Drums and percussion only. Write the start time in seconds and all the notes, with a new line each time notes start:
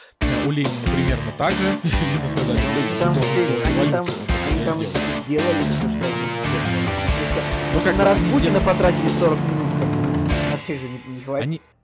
0.22 kick, crash
0.64 snare, crash
0.87 kick
1.08 kick, crash
1.41 snare
1.51 snare, crash
1.84 snare
1.93 kick, crash
2.36 snare, crash
2.58 kick
2.79 crash
3.12 snare
3.22 snare, crash
3.65 kick, crash
4.07 snare, crash
4.30 kick
4.50 kick, crash
4.84 snare
4.94 snare, crash
5.38 snare
5.60 snare
5.70 snare
5.80 high tom
6.01 high tom
6.13 mid tom
6.24 mid tom
6.45 mid tom
6.55 mid tom
6.66 mid tom
6.87 floor tom
6.97 floor tom
7.08 kick, crash
7.30 kick, crash
7.41 crash
7.51 kick, crash
7.63 crash
7.74 kick, crash
7.84 crash
7.95 kick, crash
8.07 crash
8.17 kick, crash
8.29 crash
8.39 kick, crash
8.51 crash
8.61 kick, crash
8.73 crash
8.83 kick, crash
8.94 crash
9.07 snare
9.17 snare
9.26 high tom
9.38 high tom
9.48 high tom
9.60 mid tom
9.71 mid tom
9.82 mid tom
9.93 mid tom
10.04 mid tom
10.14 floor tom
10.25 floor tom
10.31 kick, snare, crash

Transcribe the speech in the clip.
у Ленина примерно так же, ему сказали, не, ну, Ленин, ты должен все, сделать революцию, там, он такой, Они я там сделаю. сделали все, что от них требовалось. Ну просто, ну, просто на Распутина сделали... потратили 40 минут, как бы, ну просто на всех же не, не хватит. Они,